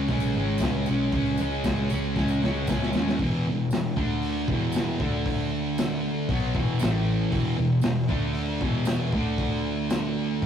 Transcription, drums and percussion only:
0.07 kick, open hi-hat, tambourine
0.20 tambourine
0.33 tambourine
0.58 kick, open hi-hat, tambourine
0.63 snare
0.86 tambourine
1.12 kick, open hi-hat, tambourine
1.26 tambourine
1.37 tambourine
1.51 tambourine
1.64 kick, snare, open hi-hat, tambourine
1.77 tambourine
1.90 tambourine
2.16 kick, snare, tambourine
2.28 tambourine
2.42 snare, tambourine
2.55 tambourine
2.67 kick, snare, tambourine
2.80 snare, tambourine
2.93 snare, tambourine
3.07 snare, tambourine
3.19 kick, open hi-hat
3.71 snare, open hi-hat, tambourine
3.97 kick
4.22 open hi-hat
4.48 kick
4.72 open hi-hat, tambourine
4.76 snare
5.00 kick
5.26 kick, open hi-hat
5.77 snare, open hi-hat, tambourine
6.29 kick, open hi-hat
6.55 kick
6.79 snare, open hi-hat, tambourine
7.32 kick, open hi-hat
7.81 snare, open hi-hat, tambourine
8.09 kick
8.34 open hi-hat
8.61 kick
8.85 snare, open hi-hat, tambourine
9.12 kick
9.38 kick, open hi-hat
9.89 snare, open hi-hat, tambourine

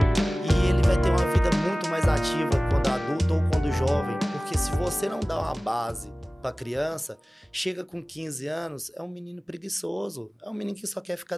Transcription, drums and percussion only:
0.01 kick
0.15 snare, closed hi-hat
0.50 kick, closed hi-hat
0.83 kick, closed hi-hat
1.18 closed hi-hat
1.35 kick
1.52 snare, closed hi-hat
1.84 closed hi-hat
2.03 kick
2.17 closed hi-hat
2.52 kick, closed hi-hat
2.71 kick
2.85 snare, closed hi-hat
3.20 closed hi-hat
3.53 kick, closed hi-hat
3.87 closed hi-hat
4.21 snare, closed hi-hat
4.54 kick, closed hi-hat
4.73 kick
4.87 closed hi-hat
5.08 snare
5.22 kick, closed hi-hat
5.41 kick
5.55 snare, closed hi-hat
5.89 kick, closed hi-hat
6.23 kick, closed hi-hat
6.57 closed hi-hat
6.75 kick
6.91 snare, closed hi-hat
7.24 closed hi-hat
7.43 kick
7.57 closed hi-hat
7.91 kick, closed hi-hat
8.10 kick
8.24 snare, closed hi-hat
8.44 closed hi-hat
8.59 closed hi-hat

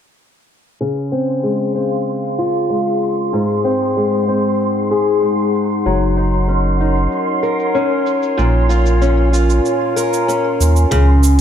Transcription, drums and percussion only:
0.82 cabasa
1.13 cabasa
1.29 cabasa
1.45 cabasa
1.77 cabasa
1.92 cabasa
2.08 cabasa
2.39 cabasa
2.55 cabasa
2.71 cabasa
3.02 cabasa
3.18 cabasa
3.34 cabasa
3.66 cabasa
3.81 cabasa
3.96 cabasa
4.28 cabasa
4.44 cabasa
4.60 cabasa
4.92 cabasa
5.07 cabasa
5.23 cabasa
5.55 cabasa
5.71 cabasa
5.86 cabasa
6.18 cabasa
6.33 cabasa
6.49 cabasa
6.80 cabasa
6.97 cabasa
7.12 cabasa
7.43 cabasa
7.59 cabasa
7.75 cabasa
8.07 cabasa
8.23 cabasa
8.39 cabasa
8.70 cabasa
8.86 cabasa
9.02 cabasa
9.34 cabasa
9.50 cabasa
9.66 cabasa
9.97 cabasa
10.13 cabasa
10.29 cabasa
10.61 cabasa
10.76 cabasa
10.92 kick, closed hi-hat, cabasa
11.24 cabasa

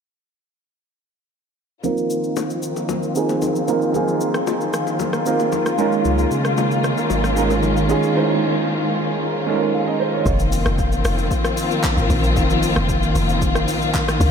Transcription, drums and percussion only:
1.84 low conga, shaker
1.97 shaker
2.10 shaker
2.24 shaker
2.36 high bongo, low bongo, shaker
2.50 shaker
2.63 shaker
2.76 high bongo, shaker
2.89 low bongo, low conga, shaker
3.03 shaker
3.15 shaker
3.29 low bongo, shaker
3.42 high bongo, low conga, shaker
3.56 shaker
3.68 low bongo, shaker
3.82 shaker
3.94 low conga, shaker
4.08 shaker
4.21 shaker
4.34 cross-stick, shaker
4.47 high bongo, low bongo, shaker
4.61 shaker
4.73 cross-stick, shaker
4.87 high bongo, shaker
4.99 low bongo, low conga, shaker
5.13 cross-stick, shaker
5.26 shaker
5.40 low bongo, shaker
5.52 high bongo, low conga, shaker
5.66 cross-stick, shaker
5.78 low bongo, shaker
5.92 shaker
6.05 low conga, shaker
6.18 shaker
6.31 shaker
6.45 cross-stick, shaker
6.57 high bongo, low bongo, shaker
6.71 shaker
6.84 cross-stick, shaker
6.98 high bongo, shaker
7.10 low bongo, low conga, shaker
7.24 cross-stick, shaker
7.36 shaker
7.50 low bongo, shaker
7.63 high bongo, low conga, shaker
7.77 shaker
7.89 low bongo, shaker
8.03 shaker
10.26 kick, shaker
10.39 shaker
10.52 open hi-hat, shaker
10.66 cross-stick, shaker
10.78 kick, shaker
10.92 shaker
11.05 cross-stick, open hi-hat, shaker
11.18 shaker
11.31 kick, shaker
11.45 cross-stick, shaker
11.57 open hi-hat, shaker
11.71 shaker
11.84 kick, clap, shaker
11.98 shaker
12.10 kick, open hi-hat, shaker
12.24 shaker
12.36 kick, shaker
12.50 shaker
12.63 open hi-hat, shaker
12.76 cross-stick, shaker
12.89 kick, shaker
13.03 shaker
13.15 open hi-hat, shaker
13.29 shaker
13.42 kick, shaker
13.55 cross-stick, shaker
13.68 open hi-hat, shaker
13.82 shaker
13.94 kick, clap, shaker
14.08 cross-stick, shaker
14.21 kick, open hi-hat, shaker

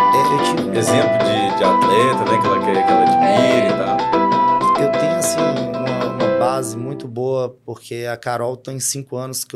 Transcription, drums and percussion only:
0.12 pandeiro
0.24 pandeiro
0.39 pandeiro
0.57 pandeiro
0.75 pandeiro
0.87 pandeiro
1.02 pandeiro
1.20 pandeiro
1.37 pandeiro
1.50 pandeiro
1.64 pandeiro
1.82 pandeiro
2.00 pandeiro
2.13 pandeiro
2.26 pandeiro
2.44 pandeiro
2.61 pandeiro
2.74 pandeiro
2.88 pandeiro
3.06 pandeiro
3.23 pandeiro
3.37 pandeiro
3.51 pandeiro
3.69 pandeiro
3.86 pandeiro
3.99 pandeiro
4.13 pandeiro
4.32 pandeiro
4.48 pandeiro
4.61 pandeiro
4.75 pandeiro
4.94 pandeiro
5.10 pandeiro
5.24 pandeiro
5.38 pandeiro
5.56 pandeiro
5.74 pandeiro
5.87 pandeiro
6.01 pandeiro
6.20 pandeiro

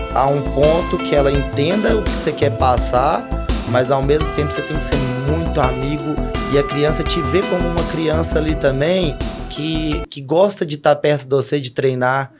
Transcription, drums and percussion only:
0.10 closed hi-hat
0.28 closed hi-hat
0.46 closed hi-hat
0.63 kick, snare, closed hi-hat
0.82 closed hi-hat
0.99 closed hi-hat
1.17 closed hi-hat
1.35 kick, closed hi-hat
1.53 closed hi-hat
1.71 snare, closed hi-hat
1.89 closed hi-hat
2.06 kick, snare, closed hi-hat
2.24 closed hi-hat
2.42 closed hi-hat
2.60 closed hi-hat
2.77 kick, closed hi-hat
2.96 closed hi-hat
3.13 closed hi-hat
3.31 closed hi-hat
3.49 kick, snare, closed hi-hat
3.67 closed hi-hat
3.85 closed hi-hat
4.03 closed hi-hat
4.21 kick, closed hi-hat
4.38 closed hi-hat
4.56 closed hi-hat
4.74 closed hi-hat
4.92 kick, snare, closed hi-hat
5.10 closed hi-hat
5.28 closed hi-hat
5.46 closed hi-hat
5.63 kick, closed hi-hat
5.81 closed hi-hat
5.99 closed hi-hat
6.17 closed hi-hat
6.35 kick, snare, closed hi-hat
6.53 closed hi-hat
6.71 closed hi-hat
6.88 closed hi-hat
7.06 kick, closed hi-hat
7.24 closed hi-hat
7.42 snare, closed hi-hat
7.60 closed hi-hat
7.77 kick, snare, closed hi-hat
7.96 closed hi-hat
8.13 closed hi-hat
8.31 closed hi-hat
8.49 kick, closed hi-hat
8.67 closed hi-hat
8.85 closed hi-hat
9.03 closed hi-hat
9.21 kick, snare, closed hi-hat
9.38 closed hi-hat
9.56 closed hi-hat
9.74 closed hi-hat
9.92 kick, closed hi-hat

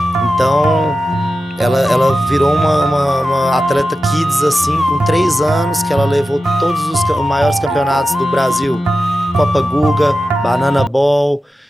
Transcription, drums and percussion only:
0.15 tabla na, tabla ge
0.40 tabla ge
0.64 tabla na, tabla ge
1.12 tabla tin, tabla ge
1.60 tabla na, tabla ge
2.09 tabla tin, tabla ge
2.58 tabla tin, tabla ge
2.82 tabla na
3.06 tabla tin
3.54 tabla na
3.79 tabla ke
4.03 tabla na, tabla ge
4.52 tabla te
4.64 tabla te
4.76 tabla ke
4.88 tabla te
5.00 tabla na, tabla ge
5.24 tabla te
5.48 tabla na, tabla ge
5.97 tabla tin, tabla ge
6.45 tabla na, tabla ge
6.94 tabla tin, tabla ge
7.42 tabla tin, tabla ge
7.66 tabla na
7.90 tabla tin
8.39 tabla te
8.50 tabla te
8.63 tabla ke
8.74 tabla te
8.86 tabla na, tabla ge
9.35 tabla tin, tabla ge
9.83 tabla tin, tabla ge
10.30 tabla na, tabla ge
10.79 tabla tin, tabla ge

